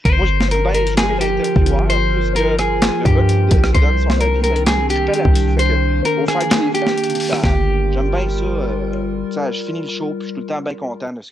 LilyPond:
<<
  \new Staff \with { instrumentName = "Clean electric guitar" } { \time 4/4 \key g \phrygian \tempo 4 = 130 c''4 bes'8 bes'8 aes'8 g'4. | c''4 bes'8 aes'4 g'4. | c''4 bes'8 bes'8 aes'8 g'4. | c''4 bes'8 aes'4 g'4. |
g'2. r4 | r1 | }
  \new Staff \with { instrumentName = "Ambient pad" } { \time 4/4 \key g \phrygian << { <f bes'>1~ | <f bes'>1 | <ees d'>1~ | <ees d'>1 |
<g f' bes'>1~ | <g f' bes'>1 | } \\ { f'1~ | f'1 | c'1 | bes1 |
r1 | r1 | } >> }
  \new Staff \with { instrumentName = "808-style bass" } { \clef bass \time 4/4 \key g \phrygian g,,2. r16 g,,8.~ | g,,2~ g,,16 r16 g,4 bes,,8 | c,2. r16 c,8.~ | c,4 r2. |
g,,1 | r1 | }
  \new DrumStaff \with { instrumentName = "Drums" } \drummode { \time 4/4 <hh bd>8. sn16 hh8 hh16 hh16 <hc hh sn>8 hh8 hh16 bd16 hh8 | hh4 hh8 <hh ss>8 <hc hh sn>8 <hh bd>8 hh8 <hh bd>16 ss16 | <hh bd>8. sn16 hh8 hh16 hh16 <hc hh sn>8 hh8 hh16 bd16 hh8 | hh4 hh8 <hh ss>16 hh16 <hc hh sn>8 hh16 sn16 hh32 hh32 hh32 hh32 hho16 ss16 |
<bd sn>4 r4 r4 r4 | r4 r4 r4 r4 | }
>>